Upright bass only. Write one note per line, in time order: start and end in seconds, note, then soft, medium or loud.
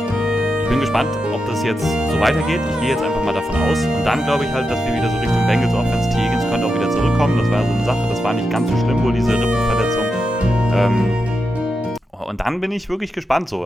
0.09 1.20 G#1 medium
1.82 2.92 D#2 medium
3.54 4.64 D#2 medium
4.69 4.94 G1 medium
4.97 5.22 A#1 medium
5.25 6.36 A#1 medium
6.98 8.08 A#1 medium
8.68 9.79 A#1 medium
10.40 11.51 A#1 medium